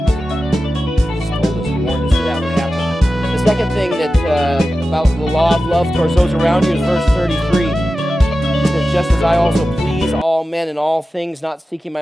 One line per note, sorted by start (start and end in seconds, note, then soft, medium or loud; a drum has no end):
0.00 0.57 F#3 medium
0.00 0.57 F#4 medium
0.06 0.88 D2 medium
0.06 1.87 D3 medium
0.06 0.55 F#4 medium
0.06 0.19 A4 medium
0.06 kick loud
0.06 closed hi-hat medium
0.19 0.31 C#5 medium
0.29 1.66 C#4 medium
0.29 0.42 E5 medium
0.29 closed hi-hat medium
0.42 0.54 D5 medium
0.52 1.20 E4 medium
0.52 0.65 A4 medium
0.52 snare loud
0.52 closed hi-hat medium
0.64 0.75 D5 medium
0.75 2.14 F#4 medium
0.75 0.86 C#5 medium
0.75 closed hi-hat medium
0.87 1.10 B4 medium
0.97 1.58 A1 loud
0.97 1.88 A2 medium
0.97 kick loud
0.97 closed hi-hat medium
1.09 1.20 A4 medium
1.20 2.38 E4 medium
1.20 1.32 F#4 medium
1.20 snare soft
1.20 closed hi-hat medium
1.32 1.43 D5 medium
1.43 2.14 F#3 medium
1.43 1.66 B4 medium
1.43 snare loud
1.43 closed hi-hat medium
1.65 1.86 D2 medium
1.65 2.10 C#4 medium
1.65 1.76 A4 medium
1.65 closed hi-hat medium
1.76 1.88 F#4 medium
1.88 2.09 D2 medium
1.88 2.08 D3 medium
1.88 2.10 B4 medium
1.88 closed hi-hat medium
2.11 3.91 E2 medium
2.11 2.91 E2 loud
2.11 2.40 B4 loud
2.11 2.34 C#5 medium
2.11 kick loud
2.11 closed hi-hat medium
2.34 3.70 D4 medium
2.34 2.45 D5 medium
2.34 closed hi-hat medium
2.41 2.69 C#5 loud
2.46 2.68 C#5 medium
2.56 3.24 F#4 medium
2.56 snare loud
2.56 closed hi-hat medium
2.67 2.79 G#4 medium
2.67 2.99 D5 loud
2.78 4.12 G#4 medium
2.78 2.90 A4 medium
2.78 closed hi-hat medium
2.90 3.13 B4 medium
3.01 3.81 B1 medium
3.01 3.47 B2 medium
3.01 3.44 B4 loud
3.01 kick loud
3.01 snare soft
3.01 closed hi-hat medium
3.23 4.18 F#4 medium
3.23 3.35 C#5 medium
3.23 closed hi-hat medium
3.35 3.45 B4 medium
3.45 6.22 E3 medium
3.45 3.68 B4 medium
3.45 3.57 D5 medium
3.45 snare loud
3.45 closed hi-hat loud
3.57 3.80 F#5 medium
3.70 4.18 D4 medium
3.70 3.93 B4 medium
3.70 snare soft
3.70 closed hi-hat medium
3.91 4.14 E2 medium
3.91 4.15 A4 medium
3.91 4.02 D5 medium
3.91 snare soft
3.91 closed hi-hat medium
4.02 4.14 F#5 medium
4.14 4.94 E2 medium
4.14 6.18 E2 medium
4.14 4.65 G#4 medium
4.14 4.26 B4 medium
4.14 kick loud
4.14 closed hi-hat medium
4.26 4.37 D5 medium
4.37 6.41 D4 medium
4.37 4.48 F#5 medium
4.37 closed hi-hat medium
4.48 4.60 E5 medium
4.59 5.27 F#4 medium
4.59 4.72 B4 medium
4.59 snare loud
4.59 closed hi-hat medium
4.72 4.82 D5 medium
4.82 6.15 G#4 medium
4.82 4.94 C#5 medium
4.82 snare soft
4.82 closed hi-hat medium
4.94 5.16 B4 medium
5.04 5.64 B1 medium
5.04 5.49 B2 medium
5.04 kick loud
5.04 snare soft
5.04 closed hi-hat medium
5.16 5.26 A4 medium
5.27 5.38 F#4 medium
5.27 6.64 F#4 medium
5.27 snare soft
5.27 closed hi-hat medium
5.38 5.49 D5 medium
5.49 5.72 A2 medium
5.49 5.72 B4 medium
5.49 snare loud
5.49 closed hi-hat medium
5.72 5.92 E2 medium
5.72 5.95 B2 medium
5.72 5.83 A4 medium
5.72 closed hi-hat medium
5.83 5.95 F#4 medium
5.95 6.15 E2 medium
5.95 6.18 C#3 medium
5.95 6.17 B4 medium
5.95 closed hi-hat medium
6.17 6.97 D2 loud
6.17 7.97 D3 medium
6.17 6.39 C#5 medium
6.17 kick loud
6.17 closed hi-hat loud
6.38 7.30 C#4 medium
6.38 6.60 B4 medium
6.38 6.51 D5 medium
6.38 closed hi-hat medium
6.51 6.74 C#5 medium
6.62 7.31 E4 medium
6.62 6.72 C#5 medium
6.62 snare loud
6.62 closed hi-hat loud
6.74 6.84 G#4 medium
6.82 6.96 A4 medium
6.82 7.30 E5 loud
6.82 closed hi-hat medium
6.88 8.68 F#4 medium
6.96 7.19 B4 medium
7.07 7.87 A1 medium
7.07 7.98 A2 medium
7.07 kick loud
7.07 closed hi-hat loud
7.28 7.42 C#4 medium
7.28 7.41 C#5 medium
7.28 7.52 D5 medium
7.28 closed hi-hat medium
7.41 8.21 E4 medium
7.41 7.52 A4 medium
7.50 8.68 F#3 medium
7.50 7.75 C#5 loud
7.50 7.65 C#5 medium
7.50 snare loud
7.50 closed hi-hat loud
7.65 7.87 E5 medium
7.73 7.96 E5 medium
7.73 closed hi-hat medium
7.78 8.19 C#4 medium
7.95 8.18 D3 medium
7.95 8.08 C#5 medium
7.95 8.19 D5 medium
7.95 closed hi-hat medium
8.08 8.20 E5 medium
8.18 9.00 D2 loud
8.18 9.54 D3 medium
8.18 8.31 A4 medium
8.18 9.99 C#5 loud
8.18 kick loud
8.18 closed hi-hat medium
8.31 8.43 C#5 medium
8.42 10.20 C#4 medium
8.42 8.53 E5 medium
8.42 closed hi-hat medium
8.54 8.65 D5 medium
8.65 9.33 E4 medium
8.65 8.76 A4 medium
8.65 snare loud
8.65 closed hi-hat medium
8.77 8.88 D5 medium
8.88 10.20 F#4 medium
8.88 8.99 C#5 medium
8.88 closed hi-hat medium
8.99 9.22 B4 medium
9.09 9.70 A1 loud
9.09 10.20 A2 medium
9.09 kick loud
9.09 closed hi-hat medium
9.20 9.33 A4 medium
9.33 10.21 E4 medium
9.33 9.44 F#4 medium
9.33 closed hi-hat medium
9.45 9.56 D5 medium
9.54 9.78 B2 medium
9.54 9.78 B4 medium
9.54 snare loud
9.54 closed hi-hat medium
9.78 9.98 D2 medium
9.78 10.01 C#3 medium
9.78 9.90 A4 medium
9.78 snare soft
9.78 closed hi-hat medium
9.90 10.01 F#4 medium
10.00 10.21 D2 medium
10.00 10.21 D3 medium
10.00 10.21 B4 medium
10.00 snare soft
10.00 closed hi-hat medium